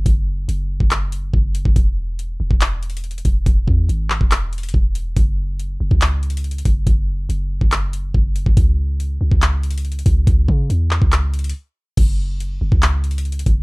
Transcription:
0.06 0.47 F#1 loud
0.06 kick loud
0.06 closed hi-hat medium
0.48 0.79 F#1 loud
0.48 closed hi-hat medium
0.80 1.31 F#1 loud
0.80 kick medium
0.91 clap loud
0.91 closed hi-hat medium
1.12 closed hi-hat medium
1.34 1.64 F#1 loud
1.34 kick medium
1.55 closed hi-hat medium
1.65 1.76 F#1 loud
1.65 kick loud
1.76 2.37 E1 loud
1.76 kick loud
1.76 closed hi-hat medium
2.19 closed hi-hat medium
2.40 2.50 E1 loud
2.51 3.22 E1 loud
2.51 kick medium
2.61 clap loud
2.61 closed hi-hat medium
2.83 closed hi-hat medium
2.90 closed hi-hat medium
2.97 closed hi-hat medium
3.04 closed hi-hat soft
3.11 closed hi-hat medium
3.18 closed hi-hat medium
3.25 3.45 E1 loud
3.25 kick medium
3.25 closed hi-hat medium
3.46 3.67 E1 loud
3.46 kick loud
3.46 closed hi-hat medium
3.68 3.88 E2 loud
3.68 kick medium
3.89 4.19 G#1 loud
3.89 closed hi-hat medium
4.10 clap medium
4.21 4.72 E1 loud
4.21 kick medium
4.31 clap loud
4.31 closed hi-hat medium
4.53 closed hi-hat medium
4.58 closed hi-hat medium
4.63 closed hi-hat medium
4.69 closed hi-hat medium
4.74 5.15 E1 loud
4.74 kick loud
4.95 closed hi-hat medium
5.16 5.78 F#1 loud
5.16 kick loud
5.16 closed hi-hat medium
5.59 closed hi-hat medium
5.80 5.91 F#1 loud
5.91 6.63 C#2 loud
5.91 kick medium
6.01 clap loud
6.01 closed hi-hat medium
6.23 closed hi-hat soft
6.30 closed hi-hat medium
6.37 closed hi-hat medium
6.44 closed hi-hat soft
6.51 closed hi-hat medium
6.58 closed hi-hat medium
6.65 6.86 F#1 loud
6.65 kick medium
6.65 closed hi-hat medium
6.87 7.28 F#1 loud
6.87 kick loud
6.87 closed hi-hat medium
7.29 7.60 F#1 loud
7.29 closed hi-hat medium
7.61 8.12 F#1 loud
7.61 kick medium
7.72 clap loud
7.72 closed hi-hat medium
7.93 closed hi-hat medium
8.14 8.45 F#1 loud
8.14 kick loud
8.36 closed hi-hat medium
8.46 8.56 F#1 loud
8.46 kick loud
8.57 9.18 C#2 loud
8.57 kick loud
8.57 closed hi-hat medium
9.00 closed hi-hat medium
9.21 9.31 C#2 loud
9.31 10.03 C#2 loud
9.31 kick medium
9.42 clap loud
9.42 closed hi-hat medium
9.63 closed hi-hat soft
9.70 closed hi-hat medium
9.78 closed hi-hat medium
9.85 closed hi-hat soft
9.92 closed hi-hat medium
9.99 closed hi-hat medium
10.06 10.26 C#2 loud
10.06 kick medium
10.06 closed hi-hat medium
10.27 10.48 C#2 loud
10.27 kick loud
10.27 closed hi-hat medium
10.48 10.69 C#3 loud
10.48 kick medium
10.70 11.00 E2 loud
10.70 closed hi-hat medium
10.91 clap medium
11.02 11.53 C#2 loud
11.02 kick medium
11.12 clap loud
11.12 closed hi-hat medium
11.34 closed hi-hat medium
11.39 closed hi-hat medium
11.44 closed hi-hat medium
11.49 closed hi-hat medium
11.97 12.59 F#1 loud
11.97 kick loud
11.97 closed hi-hat medium
11.97 crash loud
12.40 closed hi-hat medium
12.61 12.71 F#1 loud
12.72 13.43 C#2 loud
12.72 kick medium
12.82 clap loud
12.82 closed hi-hat medium
13.04 closed hi-hat medium
13.11 closed hi-hat medium
13.18 closed hi-hat medium
13.25 closed hi-hat soft
13.32 closed hi-hat medium
13.39 closed hi-hat medium
13.46 13.62 F#1 loud
13.46 kick medium
13.46 closed hi-hat medium

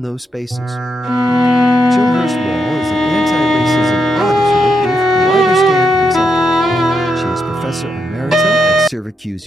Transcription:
0.50 3.59 B2 soft
1.06 2.16 B3 medium
1.28 2.04 E3 soft
2.04 4.38 E3 soft
2.14 2.26 E4 soft
2.24 4.21 D#4 medium
2.81 5.92 E2 soft
3.59 6.70 B2 medium
4.20 4.86 G#4 medium
4.38 5.15 E3 medium
4.84 5.30 F#4 medium
5.15 7.48 E3 soft
5.30 5.43 G4 medium
5.43 5.57 F#4 medium
5.57 5.69 G4 medium
5.69 6.13 F#4 medium
5.93 8.88 E2 medium
6.14 6.65 E4 medium
6.65 6.79 F4 medium
6.70 8.88 B2 medium
6.79 6.94 E4 medium
6.94 7.07 F4 medium
7.07 7.58 E4 medium
7.48 8.25 E3 soft
8.25 8.88 E3 medium
8.31 8.88 D#5 medium

